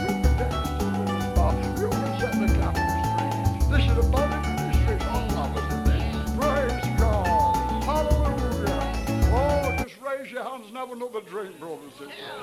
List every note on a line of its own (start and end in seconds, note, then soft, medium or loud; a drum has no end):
0.00 0.21 G3 medium
0.00 0.48 F#5 loud
0.08 0.21 G3 medium
0.08 0.47 B3 medium
0.08 0.47 D4 medium
0.08 0.47 F#4 medium
0.08 pandeiro medium
0.08 tamborim medium
0.08 shaker medium
0.23 0.59 D2 medium
0.23 0.77 D3 medium
0.23 0.36 D4 medium
0.23 0.37 G4 medium
0.23 0.37 B4 medium
0.23 0.37 F#5 medium
0.23 pandeiro medium
0.23 shaker medium
0.23 surdo loud
0.38 0.50 G4 soft
0.38 0.51 B4 soft
0.38 0.51 F#5 soft
0.38 pandeiro soft
0.38 tamborim medium
0.38 shaker soft
0.50 0.61 B3 medium
0.50 0.64 D4 medium
0.50 0.61 D4 soft
0.50 0.61 F#4 medium
0.50 0.64 G4 soft
0.50 0.64 B4 soft
0.50 1.04 E5 medium
0.50 0.63 F#5 medium
0.50 pandeiro medium
0.50 tamborim medium
0.64 0.77 D2 medium
0.64 1.03 B3 medium
0.64 1.03 D4 medium
0.64 1.03 F#4 medium
0.64 0.78 G4 medium
0.64 0.78 B4 medium
0.64 0.78 F#5 medium
0.64 pandeiro medium
0.64 shaker medium
0.64 surdo soft
0.79 1.28 G2 medium
0.79 1.33 G3 medium
0.79 0.92 D4 medium
0.79 0.93 G4 medium
0.79 0.93 B4 medium
0.79 0.92 F#5 medium
0.79 pandeiro medium
0.79 tamborim medium
0.79 shaker medium
0.79 surdo medium
0.93 1.06 G4 soft
0.93 1.06 B4 soft
0.93 1.06 F#5 soft
0.93 pandeiro soft
0.93 tamborim medium
0.93 shaker soft
1.06 1.46 B3 medium
1.06 1.46 D4 medium
1.06 1.46 F#4 medium
1.06 1.61 D5 medium
1.06 muted cavaquinho stroke soft
1.06 pandeiro medium
1.06 tamborim medium
1.19 1.49 G4 medium
1.19 1.48 B4 medium
1.19 1.48 F#5 medium
1.19 pandeiro medium
1.19 shaker medium
1.19 surdo soft
1.36 1.72 G2 loud
1.36 1.89 D3 soft
1.36 pandeiro medium
1.36 shaker medium
1.36 surdo medium
1.49 1.60 B3 medium
1.49 1.60 D4 medium
1.49 1.60 F#4 medium
1.49 1.62 G4 soft
1.49 1.62 B4 soft
1.49 1.62 F#5 soft
1.49 pandeiro soft
1.49 tamborim medium
1.49 shaker soft
1.62 1.80 B3 medium
1.62 1.76 D4 medium
1.62 1.81 D4 medium
1.62 1.81 F#4 medium
1.62 1.76 G4 medium
1.62 1.76 B4 medium
1.62 1.75 F#5 medium
1.62 pandeiro medium
1.62 surdo soft
1.76 1.89 G2 medium
1.76 1.90 G4 soft
1.76 1.91 B4 soft
1.76 1.90 F#5 soft
1.76 pandeiro medium
1.76 shaker medium
1.76 surdo soft
1.91 2.46 A2 medium
1.91 2.28 A2 medium
1.91 2.30 G3 medium
1.91 2.30 C#4 medium
1.91 2.30 E4 medium
1.91 2.05 G4 medium
1.91 2.05 A4 medium
1.91 2.05 C#5 medium
1.91 2.19 E5 medium
1.91 2.05 G5 medium
1.91 pandeiro medium
1.91 tamborim medium
1.91 shaker medium
1.91 surdo medium
2.06 2.18 A4 soft
2.06 2.19 C#5 soft
2.06 2.19 G5 medium
2.06 pandeiro soft
2.06 tamborim medium
2.06 shaker soft
2.19 2.76 G5 medium
2.19 muted cavaquinho stroke soft
2.19 pandeiro medium
2.19 surdo soft
2.32 2.44 G3 medium
2.32 2.45 A3 medium
2.32 2.44 C#4 medium
2.32 2.44 E4 medium
2.32 pandeiro soft
2.32 tamborim medium
2.32 shaker medium
2.47 2.84 E2 medium
2.47 3.02 E3 medium
2.47 2.65 G3 medium
2.47 2.65 C#4 soft
2.47 2.65 E4 medium
2.47 2.61 G4 medium
2.47 2.61 A4 medium
2.47 2.62 C#5 medium
2.47 2.61 G5 medium
2.47 pandeiro medium
2.47 shaker medium
2.47 surdo loud
2.62 2.74 A4 soft
2.62 2.75 C#5 soft
2.62 2.75 G5 medium
2.62 pandeiro soft
2.62 tamborim medium
2.62 shaker soft
2.75 3.03 G3 soft
2.75 3.03 C#4 medium
2.75 3.03 E4 medium
2.75 2.89 G4 soft
2.75 2.88 A4 soft
2.75 2.88 C#5 soft
2.75 2.86 G5 medium
2.75 3.85 A5 medium
2.75 pandeiro medium
2.75 tamborim medium
2.75 shaker medium
2.87 3.02 E2 medium
2.87 3.02 A4 medium
2.87 3.03 C#5 medium
2.87 3.02 G5 medium
2.87 pandeiro medium
2.87 shaker medium
2.87 surdo soft
3.03 3.52 A2 medium
3.03 3.58 A2 soft
3.03 3.17 G4 medium
3.03 3.17 A4 medium
3.03 3.17 C#5 medium
3.03 3.17 G5 medium
3.03 pandeiro medium
3.03 tamborim medium
3.03 shaker medium
3.03 surdo medium
3.18 3.28 G3 medium
3.18 3.29 C#4 medium
3.18 3.29 E4 medium
3.18 3.30 A4 soft
3.18 3.30 C#5 soft
3.18 3.31 G5 soft
3.18 pandeiro soft
3.18 tamborim medium
3.18 shaker soft
3.31 3.59 G3 medium
3.31 3.59 C#4 medium
3.31 3.59 E4 medium
3.31 muted cavaquinho stroke soft
3.31 pandeiro medium
3.31 tamborim medium
3.31 shaker medium
3.44 3.73 A4 medium
3.44 3.73 C#5 medium
3.44 3.72 G5 medium
3.44 surdo medium
3.44 pandeiro medium
3.44 shaker medium
3.44 surdo soft
3.60 3.97 A2 loud
3.60 4.14 E3 medium
3.60 pandeiro medium
3.60 shaker medium
3.60 surdo loud
3.74 4.13 G3 medium
3.74 4.13 C#4 medium
3.74 4.13 E4 medium
3.74 3.87 A4 soft
3.74 3.87 C#5 soft
3.74 3.87 G5 soft
3.74 pandeiro soft
3.74 shaker soft
3.74 surdo medium
3.87 4.01 G4 medium
3.87 4.01 A4 medium
3.87 4.01 C#5 medium
3.87 3.99 G5 medium
3.87 pandeiro medium
3.87 surdo medium
4.01 4.14 E2 medium
4.01 4.15 A4 soft
4.01 4.15 C#5 soft
4.01 4.15 G5 soft
4.01 pandeiro medium
4.01 shaker medium
4.01 surdo medium
4.16 4.53 D2 medium
4.16 4.70 D3 medium
4.16 4.41 F#3 medium
4.16 4.41 A3 medium
4.16 4.29 D4 medium
4.16 4.41 D4 medium
4.16 4.30 A4 medium
4.16 4.46 D5 medium
4.16 4.30 D5 medium
4.16 4.29 F#5 medium
4.16 pandeiro medium
4.16 tamborim medium
4.16 shaker medium
4.16 surdo medium
4.30 4.43 A4 soft
4.30 4.43 D5 soft
4.30 4.44 F#5 medium
4.30 pandeiro soft
4.30 tamborim medium
4.30 shaker soft
4.43 4.83 F#3 medium
4.43 4.83 A3 medium
4.43 4.83 D4 medium
4.43 4.96 F#5 medium
4.43 muted cavaquinho stroke soft
4.43 pandeiro medium
4.43 surdo soft
4.58 4.70 D3 medium
4.58 pandeiro medium
4.58 tamborim medium
4.58 shaker medium
4.72 5.09 A1 medium
4.72 5.27 A2 medium
4.72 4.86 D4 medium
4.72 4.86 A4 medium
4.72 4.86 D5 medium
4.72 4.85 F#5 medium
4.72 pandeiro medium
4.72 shaker medium
4.72 surdo loud
4.86 5.11 F#3 medium
4.86 5.11 A3 medium
4.86 5.11 D4 medium
4.86 4.99 A4 soft
4.86 4.99 D5 soft
4.86 5.00 F#5 medium
4.86 pandeiro soft
4.86 tamborim medium
4.86 shaker soft
4.99 5.13 D4 soft
4.99 5.14 A4 soft
4.99 5.13 D5 medium
4.99 5.56 E5 medium
4.99 5.12 F#5 soft
4.99 pandeiro medium
4.99 tamborim medium
5.13 5.26 A1 medium
5.13 5.24 F#3 medium
5.13 5.24 A3 medium
5.13 5.24 D4 medium
5.13 5.28 A4 medium
5.13 5.28 D5 medium
5.13 5.27 F#5 medium
5.13 pandeiro medium
5.13 shaker medium
5.13 surdo soft
5.28 5.77 D2 medium
5.28 5.83 D3 medium
5.28 5.67 F#3 soft
5.28 5.67 A3 medium
5.28 5.42 D4 medium
5.28 5.68 D4 medium
5.28 5.42 A4 medium
5.28 5.42 D5 medium
5.28 5.42 F#5 medium
5.28 pandeiro medium
5.28 tamborim medium
5.28 shaker medium
5.28 surdo medium
5.43 5.56 A4 soft
5.43 5.56 D5 soft
5.43 5.56 F#5 soft
5.43 pandeiro soft
5.43 tamborim medium
5.43 shaker soft
5.56 6.09 D5 medium
5.56 muted cavaquinho stroke soft
5.56 pandeiro medium
5.56 tamborim medium
5.69 6.08 F#3 medium
5.69 6.09 A3 medium
5.69 6.09 D4 medium
5.69 5.98 A4 soft
5.69 5.98 D5 medium
5.69 5.97 F#5 medium
5.69 pandeiro medium
5.69 shaker medium
5.69 surdo soft
5.85 6.21 D2 loud
5.85 6.39 A2 soft
5.85 pandeiro medium
5.85 shaker medium
5.85 surdo loud
5.99 6.12 A4 soft
5.99 6.12 D5 soft
5.99 6.12 F#5 soft
5.99 pandeiro soft
5.99 tamborim medium
5.99 shaker soft
6.12 6.37 F#3 medium
6.12 6.37 A3 medium
6.12 6.26 D4 medium
6.12 6.37 D4 medium
6.12 6.26 A4 medium
6.12 6.26 D5 medium
6.12 6.24 F#5 medium
6.12 pandeiro medium
6.12 surdo soft
6.26 6.39 C#2 medium
6.26 6.41 A4 soft
6.26 6.40 D5 soft
6.26 6.39 F#5 soft
6.26 pandeiro medium
6.26 shaker medium
6.26 surdo soft
6.41 6.78 B1 medium
6.41 6.95 B2 medium
6.41 6.68 F#3 medium
6.41 6.68 A3 medium
6.41 6.54 D4 medium
6.41 6.68 D4 medium
6.41 6.54 A4 medium
6.41 6.55 B4 medium
6.41 6.68 D5 medium
6.41 6.54 D5 medium
6.41 pandeiro medium
6.41 tamborim medium
6.41 shaker medium
6.41 surdo medium
6.56 6.68 A4 soft
6.56 6.69 B4 soft
6.56 6.69 D5 soft
6.56 pandeiro soft
6.56 tamborim medium
6.56 shaker soft
6.69 7.24 F#5 loud
6.69 muted cavaquinho stroke soft
6.69 pandeiro medium
6.69 surdo soft
6.82 6.95 B2 medium
6.82 7.21 F#3 medium
6.82 7.21 A3 medium
6.82 7.21 D4 medium
6.82 pandeiro medium
6.82 tamborim medium
6.82 shaker medium
6.97 7.51 F#2 medium
6.97 7.34 F#2 loud
6.97 7.10 D4 medium
6.97 7.11 A4 medium
6.97 7.11 B4 medium
6.97 7.11 D5 medium
6.97 pandeiro medium
6.97 shaker medium
6.97 surdo loud
7.12 7.25 A4 soft
7.12 7.25 B4 soft
7.12 7.25 D5 medium
7.12 pandeiro soft
7.12 tamborim medium
7.12 shaker soft
7.25 7.52 F#3 medium
7.25 7.52 A3 medium
7.25 7.38 D4 medium
7.25 7.52 D4 medium
7.25 7.39 A4 medium
7.25 7.39 B4 soft
7.25 7.37 D5 medium
7.25 7.77 A5 loud
7.25 pandeiro medium
7.25 tamborim medium
7.25 shaker medium
7.39 7.51 F#2 medium
7.39 7.53 A4 medium
7.39 7.53 B4 medium
7.39 7.52 D5 medium
7.39 pandeiro medium
7.39 shaker medium
7.39 surdo soft
7.54 8.02 B1 medium
7.54 8.07 B2 medium
7.54 7.67 D4 medium
7.54 7.67 A4 medium
7.54 7.68 B4 medium
7.54 7.67 D5 medium
7.54 pandeiro medium
7.54 tamborim medium
7.54 shaker medium
7.54 surdo medium
7.68 7.78 F#3 medium
7.68 7.78 A3 medium
7.68 7.78 D4 medium
7.68 7.81 A4 soft
7.68 7.81 B4 soft
7.68 7.81 D5 medium
7.68 pandeiro soft
7.68 tamborim medium
7.68 shaker soft
7.81 8.08 F#3 soft
7.81 8.08 A3 soft
7.81 8.09 D4 medium
7.81 8.34 B5 loud
7.81 muted cavaquinho stroke soft
7.81 pandeiro medium
7.81 tamborim medium
7.81 shaker medium
7.95 8.24 A4 medium
7.95 8.23 B4 medium
7.95 8.22 D5 medium
7.95 pandeiro medium
7.95 shaker medium
7.95 surdo soft
8.10 8.46 B1 loud
8.10 8.64 F#2 medium
8.10 pandeiro medium
8.10 shaker medium
8.10 surdo loud
8.25 8.48 F#3 medium
8.25 8.48 A3 medium
8.25 8.49 D4 medium
8.25 8.37 A4 soft
8.25 8.38 B4 soft
8.25 8.37 D5 soft
8.25 pandeiro soft
8.25 tamborim medium
8.25 shaker soft
8.37 8.51 D4 medium
8.37 8.51 A4 medium
8.37 8.64 B4 medium
8.37 8.51 B4 medium
8.37 8.49 D5 medium
8.37 pandeiro medium
8.51 8.64 E2 medium
8.51 9.03 F#3 medium
8.51 9.04 C#4 medium
8.51 9.04 E4 medium
8.51 8.66 A4 soft
8.51 8.65 B4 soft
8.51 8.64 D5 soft
8.51 pandeiro medium
8.51 shaker medium
8.51 surdo soft
8.66 9.03 A1 medium
8.66 9.20 A2 medium
8.66 8.79 F#4 medium
8.66 8.80 A4 medium
8.66 8.93 C#5 medium
8.66 8.80 C#5 medium
8.66 8.80 F#5 medium
8.66 pandeiro medium
8.66 tamborim medium
8.66 shaker medium
8.66 surdo medium
8.81 8.93 A4 soft
8.81 8.94 C#5 soft
8.81 8.94 F#5 medium
8.81 pandeiro soft
8.81 tamborim medium
8.81 shaker soft
8.94 9.07 E5 medium
8.94 muted cavaquinho stroke soft
8.94 pandeiro medium
8.94 surdo soft
9.07 9.20 A2 medium
9.07 9.46 F#3 medium
9.07 9.46 C#4 medium
9.07 9.46 E4 medium
9.07 9.48 E5 medium
9.07 pandeiro medium
9.07 tamborim medium
9.07 shaker medium
9.22 9.59 E2 loud
9.22 9.76 E3 medium
9.22 9.35 F#4 medium
9.22 9.36 A4 medium
9.22 9.36 C#5 medium
9.22 9.36 F#5 medium
9.22 pandeiro medium
9.22 shaker medium
9.22 surdo loud
9.37 9.50 A4 soft
9.37 9.50 C#5 soft
9.37 9.50 F#5 medium
9.37 pandeiro soft
9.37 tamborim medium
9.37 shaker soft
9.49 9.67 F#3 medium
9.49 9.67 C#4 medium
9.49 9.67 E4 medium
9.49 9.63 F#4 medium
9.49 9.64 A4 soft
9.49 9.63 C#5 medium
9.49 9.63 F#5 medium
9.49 9.62 F#5 medium
9.49 pandeiro medium
9.49 tamborim medium
9.63 9.76 E2 medium
9.63 9.78 A4 medium
9.63 9.78 C#5 medium
9.63 9.77 F#5 medium
9.63 9.86 G5 medium
9.63 pandeiro medium
9.63 shaker medium
9.63 surdo soft
9.78 9.86 A1 medium
9.78 9.86 A2 medium
9.78 9.86 F#3 medium
9.78 9.86 C#4 medium
9.78 9.86 E4 medium
9.78 9.86 F#4 medium
9.78 9.86 A4 medium
9.78 9.86 C#5 medium
9.78 9.86 F#5 medium
9.78 pandeiro medium
9.78 tamborim medium
9.78 shaker medium
9.78 surdo medium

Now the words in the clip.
You can take this deliverance power. You can set the captives free. This is a body ministry. It's all of us in this. Praise God. Hallelujah. Oh, just raise your hands and have another drink, brothers and sisters.